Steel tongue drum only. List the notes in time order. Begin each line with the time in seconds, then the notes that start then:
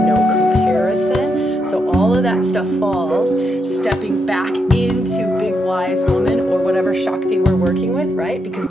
Already playing: F#3 A3
0.34 F#4
0.54 A3
0.94 F#4
1.34 D4
1.74 F#4
1.93 F#3 C#4
2.32 F#4
2.72 C#4
3.11 B4
3.31 C#4
3.70 F#4
4.10 C#4
4.50 F#4
4.68 F#3
4.88 C#4
5.28 F#4
5.87 C#4
6.07 F#4
6.27 C#4
6.65 F#4
6.86 C#4
7.25 F#4
7.45 F#3
7.65 C#4
8.05 F#4
8.64 C#4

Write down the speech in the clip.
no comparison. So, all of that stuff falls, stepping back into big wise woman or whatever Shakti we're working with, right? Because